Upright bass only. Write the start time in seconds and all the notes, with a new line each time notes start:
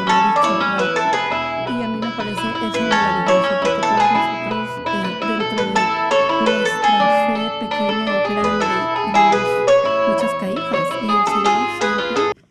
Already playing: A1
0.16 E2
0.51 A1
0.77 E2
1.04 F1
1.30 E1
1.57 B1
1.94 E1
2.19 B1
2.46 G#1
2.73 A1
3.00 E2
3.35 A1
3.62 E2
3.88 B1
4.15 E1
4.42 B1
4.77 E1
5.04 D2
5.22 C#2
5.39 B1
5.57 A1
5.84 E2
6.19 A1
6.46 E2
6.73 F#1
6.99 D2
7.25 A1
7.62 D2
7.88 A1
8.14 B1
8.40 E2
8.67 B1
9.04 E2
9.31 B1
9.57 B1
9.84 A1
10.11 E2
10.47 A1
10.73 E2
10.90 B1
11.08 C#2
11.27 C#2
11.53 G#1
11.88 C#2
12.14 G#1